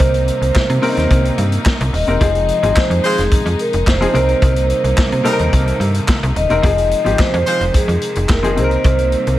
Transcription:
Already playing: grand piano C3 C4 D#4 A#4, string section C3 D#3 G3 A#3 D#4, vibraphone C5
0.00 fm bass C2, kick, closed hi-hat
0.14 closed hi-hat
0.28 closed hi-hat
0.41 fm bass C2, closed hi-hat
0.55 fm bass C3, kick, snare, clap
0.70 fm bass C3, closed hi-hat
0.82 grand piano C3 C4 C#4 A#4, open hi-hat
0.89 grand piano D#4
0.97 fm bass D#2, snare, closed hi-hat
1.10 fm bass C2, kick, closed hi-hat
1.25 closed hi-hat
1.38 fm bass G2, closed hi-hat
1.52 closed hi-hat
1.66 kick, snare, clap
1.81 fm bass C2, closed hi-hat
1.93 fm bass D#1, vibraphone D#5, open hi-hat
2.07 fm bass E1, grand piano C3 C4 D#4 A#4, closed hi-hat
2.21 fm bass F1, string section C3 D#3 F3 G#3, grand piano F3 C4 D#4 G#4, vibraphone D#5, kick, closed hi-hat
2.35 closed hi-hat
2.48 closed hi-hat
2.63 fm bass G#1, grand piano F3 C4 D#4 G#4, closed hi-hat
2.76 vibraphone C5, kick, snare, clap
2.90 fm bass F2, closed hi-hat
3.04 horn section G#3 F4 C5, vibraphone G#4, closed hi-hat
3.18 fm bass F1, snare, closed hi-hat
3.31 fm bass F2, kick, closed hi-hat
3.46 fm bass F2, closed hi-hat
3.59 vibraphone A#4, closed hi-hat
3.73 fm bass F1, closed hi-hat
3.87 fm bass F1, vibraphone C5, kick, snare, clap
4.01 grand piano F3 C4 D#4 G#4, closed hi-hat
4.13 fm bass C2, grand piano C3 C4 D#4 A#4, string section C3 D#3 G3 A#3, vibraphone C5, closed hi-hat
4.29 closed hi-hat
4.42 fm bass C2, kick, closed hi-hat
4.56 closed hi-hat
4.70 closed hi-hat
4.84 fm bass C2, closed hi-hat
4.98 kick, snare, clap
5.12 fm bass C3, closed hi-hat
5.24 grand piano C3 C4 D#4 A4, horn section G3 D#4 A#4, closed hi-hat
5.32 grand piano A#4
5.39 fm bass D#2, closed hi-hat
5.53 fm bass C2, kick, closed hi-hat
5.67 closed hi-hat
5.80 fm bass G2, closed hi-hat
5.94 closed hi-hat
6.08 kick, snare, clap
6.23 fm bass C2, closed hi-hat
6.36 fm bass D#1, vibraphone D#5, closed hi-hat
6.49 fm bass E1, grand piano C3 C4 D#4 A#4, closed hi-hat
6.62 fm bass F1, string section C3 F3 G#3, grand piano F3 C4 D#4 G#4, vibraphone D#5, kick, closed hi-hat
6.78 closed hi-hat
6.91 closed hi-hat
7.05 fm bass G#1, grand piano F3 C4 D#4 G4, closed hi-hat
7.19 fm bass F2, vibraphone C5, kick, snare, clap
7.34 fm bass F2, closed hi-hat
7.46 horn section G#3 F4 C5, closed hi-hat
7.61 fm bass F1, closed hi-hat
7.74 fm bass F2, vibraphone G#4, kick, closed hi-hat
7.88 fm bass F2, closed hi-hat
8.02 closed hi-hat
8.15 fm bass F1, closed hi-hat
8.29 fm bass F1, vibraphone A#4, kick, snare, clap
8.43 grand piano F3 C4 D#4 G#4, closed hi-hat
8.56 fm bass C2, grand piano C3 C4 D#4 G#4, string section C3 G3 A#3, vibraphone C5, closed hi-hat
8.64 grand piano A#4
8.71 closed hi-hat
8.84 fm bass C2, kick, closed hi-hat
8.99 closed hi-hat
9.12 closed hi-hat
9.27 fm bass C2, closed hi-hat

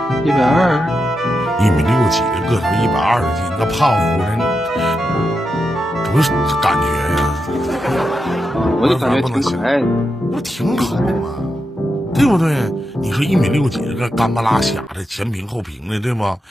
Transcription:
Already playing: bandoneon G4
0.09 grand piano C2 C3 E3 A3 C4 G4, bandoneon E5 G5
0.28 bandoneon E5 G#5
0.33 grand piano G#1
0.38 grand piano A1
0.42 grand piano A#1
0.47 grand piano B1 B2 E3 B3 D4 G#4
0.68 bandoneon D5 F#5
0.85 grand piano B1 B2 E3 B3 D4 G#4, bandoneon B4 E5
1.16 bandoneon B4 D5
1.24 grand piano B1 B2 E3 B3 D4 G#4
1.45 bandoneon F4 A#4
1.63 grand piano A1 A2 F3 A3 D4 A4
1.84 bandoneon E4 A4
2.01 grand piano A1 A2 E3 A3 C#4 A4
2.40 grand piano E1 E2 E3 A3 C#4 A4, bandoneon E5 G5
2.63 grand piano F#1, bandoneon F5 A5
2.70 grand piano G1 G#1
2.78 grand piano A1 A2 E3 A3 C#4 A4
3.01 bandoneon E5 G5
3.18 grand piano E1 E2 E3 A3 C#4 A4, bandoneon C#5 F5
3.50 bandoneon C#5 E5
3.57 grand piano A1 A2 E3 A3 C#4 A4, bandoneon E5 G5
3.79 bandoneon E5 G#5
3.97 grand piano E2 E3 G#3 B3 G#4
4.18 bandoneon D#5 F#5
4.37 grand piano B1 B2 E3 G#3 B3 G#4, bandoneon B4 E5
4.68 bandoneon B4 D#5
4.75 grand piano E2 E3 G#3 B3 G#4, bandoneon B4 E5
4.97 grand piano F#1, bandoneon C#5 F5
5.04 grand piano G1
5.09 grand piano G#1
5.14 grand piano A1 A2 E3 A3 C#4 G4
5.35 bandoneon C#5 E5
5.45 bandoneon A#4 D5
5.53 grand piano E1 E2 E3 A3 C#4 G4
5.74 bandoneon A4 C#5
5.91 grand piano A1 A2 E3 A3 C#4 G4, bandoneon C#5 E5
6.14 grand piano B1, bandoneon A4 D5
6.21 grand piano C2
6.26 grand piano C#2
6.30 grand piano D2 D3 A3 C4 F4
6.69 grand piano A1 A2 D3 A3 C4 F4
7.08 grand piano D2 D3 A3 C4 F4
7.47 grand piano F2 F3 A3 C4 G4
7.86 grand piano C2 C3 F3 A3 C4 G4
8.25 grand piano F2 F3 A3 C4 G4
8.50 grand piano D2
8.55 grand piano D#2
8.60 grand piano E2
8.65 grand piano F2 D3 F3 A3 C4 F4
9.03 grand piano F2 D3 F3 A3 C4 F4
9.43 grand piano F2 D3 F3 A3 C4 F4
9.81 grand piano A#1 A#2 D3 G3 A#3 F4
10.21 grand piano F1 F2 D3 G3 A#3 F4
10.60 grand piano A#1 A#2 D3 G3 A#3 F4
10.84 grand piano A1
10.89 grand piano A#1
10.94 grand piano B1
10.99 grand piano C2 C3 F3 G3 C4 G4
11.37 grand piano C2 C3 E3 G3 C4 G4
11.77 grand piano G1 G2 E3 G3 C4 G4
12.01 grand piano A1
12.07 grand piano A#1
12.12 grand piano B1 C3 F3
12.17 grand piano C2 G3 C4 G4
12.55 grand piano G1 G2 F3 G3 C4 G4
12.94 grand piano C2 C3 F3 G3 C4 G4
13.19 grand piano G1
13.24 grand piano G#1
13.29 grand piano A1
13.34 grand piano A#1 A#2 D3 G3 A#3 G4
13.73 grand piano A#1 A#2 D3 G3 A#3 G4
14.11 grand piano A#1 A#2 D3 G3 A#3 G4
14.50 grand piano C2 C3 D3 G3 C4 E4

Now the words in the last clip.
一百二。一米六几的个头，一百二十斤，那胖乎的，多感觉呀？啊，我就感觉挺可爱的。这不挺好吗？对不对？你说一米六几个干巴拉瞎的，前平后平的，对不？